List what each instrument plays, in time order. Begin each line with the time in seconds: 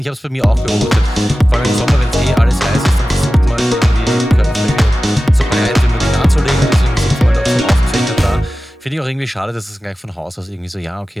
0.43 fingered electric bass G#1, clean electric guitar F#3 B3 D#4 F#4, analog polysynth B3 D#4 F#4 A#4, kick, tambourine, low conga
0.57 flute D#5, closed hi-hat
0.68 fingered electric bass G#2, flute D#5, open hi-hat, tambourine
0.80 analog polysynth B3 D#4 F#4 A#4, clean electric guitar B3 D#4 F#4, muted fingered electric bass stroke, closed hi-hat, tambourine, high conga
0.92 fingered electric bass G#1, kick, clap
1.05 closed hi-hat
1.16 fingered electric bass G#2, open hi-hat
1.29 clean electric guitar B3 D#4 F#4, closed hi-hat, tambourine, high conga
1.40 fingered electric bass G#1, kick
1.53 clean electric guitar B3 D#4 F#4, cross-stick, closed hi-hat
1.64 fingered electric bass G#2, clean electric guitar F#3 B3 D#4 F#4, analog polysynth B3 D#4 F#4 A#4, cross-stick, open hi-hat
1.78 muted fingered electric bass stroke, closed hi-hat
1.88 fingered electric bass G#1, clean electric guitar F#3 B3 F#4, kick, clap
2.02 closed hi-hat
2.12 fingered electric bass F#1, clean electric guitar E3 A#3 C#4 F#4, analog polysynth C#4 E4 G#4 A#4, flute D#5, open hi-hat
2.25 clean electric guitar A#3 C#4 F#4, flute D#5, closed hi-hat
2.37 fingered electric bass F#2, clean electric guitar E3 A#3 C#4 F#4, analog polysynth C#4 E4 G#4 A#4, kick, tambourine, low conga
2.51 closed hi-hat
2.61 fingered electric bass F#1, cross-stick, clap, open hi-hat, tambourine
2.74 clean electric guitar A#3 C#4 F#4, analog polysynth C#4 E4 G#4 A#4, muted fingered electric bass stroke, closed hi-hat, tambourine, high conga
2.85 fingered electric bass F#2, clean electric guitar E3, kick, clap
2.99 closed hi-hat
3.10 fingered electric bass F#1, cross-stick, open hi-hat
3.22 clean electric guitar A#3 C#4 F#4, closed hi-hat, tambourine, high conga
3.33 fingered electric bass B1, clean electric guitar F#3 A#3 D#4 F#4, analog polysynth C#4 D#4 F#4 A#4, kick
3.47 clean electric guitar A#3 D#4 F#4, closed hi-hat
3.57 fingered electric bass B2, clean electric guitar F#3 A#3 D#4 F#4, open hi-hat, tambourine
3.71 clean electric guitar A#3 D#4 F#4, analog polysynth C#4 D#4 F#4 A#4, muted fingered electric bass stroke, closed hi-hat
3.82 fingered electric bass B1, clean electric guitar F#3 A#3 D#4 F#4, kick, clap
3.96 closed hi-hat
4.06 fingered electric bass B2, clean electric guitar F#3 A#3 D#4 F#4, analog polysynth C#4 D#4 F#4 A#4, open hi-hat, tambourine
4.19 clean electric guitar A#3 D#4 F#4, closed hi-hat, tambourine
4.31 fingered electric bass G#1, clean electric guitar F#3 B3 D#4 F#4, analog polysynth B3 D#4 F#4 A#4, kick, tambourine, low conga
4.44 flute D#5, closed hi-hat
4.54 fingered electric bass G#2, flute D#5, open hi-hat, tambourine
4.68 analog polysynth B3 D#4 F#4 A#4, clean electric guitar B3 D#4 F#4, muted fingered electric bass stroke, closed hi-hat, tambourine, high conga
4.79 fingered electric bass G#1, clean electric guitar F#3 B3, kick, clap, tambourine
4.92 closed hi-hat
5.03 fingered electric bass G#2, open hi-hat, tambourine
5.16 clean electric guitar B3 D#4 F#4, closed hi-hat, tambourine, high conga
5.28 fingered electric bass G#1, kick, tambourine
5.40 clean electric guitar B3 D#4 F#4, cross-stick, closed hi-hat
5.51 fingered electric bass G#2, clean electric guitar F#3 B3 D#4 F#4, analog polysynth B3 D#4 F#4 A#4, cross-stick, open hi-hat, tambourine
5.64 clean electric guitar B3 D#4 F#4, muted fingered electric bass stroke, closed hi-hat, tambourine
5.76 fingered electric bass G#1, clean electric guitar F#3 B3 D#4 F#4, kick, clap
5.89 closed hi-hat
5.99 fingered electric bass F#1, clean electric guitar E3 A#3 C#4 F#4, analog polysynth C#4 E4 G#4 A#4, open hi-hat, tambourine
6.13 clean electric guitar A#3 C#4 F#4, closed hi-hat, tambourine
6.24 fingered electric bass F#2, clean electric guitar E3 F#4, analog polysynth C#4 E4 G#4 A#4, kick, tambourine, low conga
6.38 closed hi-hat
6.48 fingered electric bass F#1, cross-stick, clap, open hi-hat, tambourine
6.61 clean electric guitar A#3 C#4 F#4, analog polysynth C#4 E4 G#4 A#4, flute D#5, muted fingered electric bass stroke, closed hi-hat, tambourine, high conga
6.72 fingered electric bass F#2, clean electric guitar E3 A#3 C#4, kick, clap, tambourine
6.86 closed hi-hat
6.96 fingered electric bass F#1, cross-stick, open hi-hat, tambourine
7.09 clean electric guitar A#3 C#4 F#4, closed hi-hat, tambourine, high conga
7.20 fingered electric bass B1, clean electric guitar F#3 A#3 D#4 F#4, analog polysynth C#4 D#4 F#4 A#4, flute C#5, kick, tambourine
7.33 clean electric guitar A#3 D#4 F#4, closed hi-hat
7.44 fingered electric bass B2, clean electric guitar F#3 A#3 D#4 F#4, open hi-hat, tambourine
7.59 analog polysynth C#4 D#4 F#4 A#4, muted fingered electric bass stroke, closed hi-hat, tambourine
7.69 fingered electric bass B1, clean electric guitar F#3 F#4, kick, clap
7.83 closed hi-hat
7.93 fingered electric bass B2, clean electric guitar F#3 A#3 D#4 F#4, analog polysynth C#4 D#4 F#4 A#4, open hi-hat, tambourine
8.06 clean electric guitar A#3 D#4 F#4, closed hi-hat, tambourine
8.17 fingered electric bass G#1, clean electric guitar F#3 B3 D#4 F#4, analog polysynth B3 D#4 F#4 A#4, snare, floor tom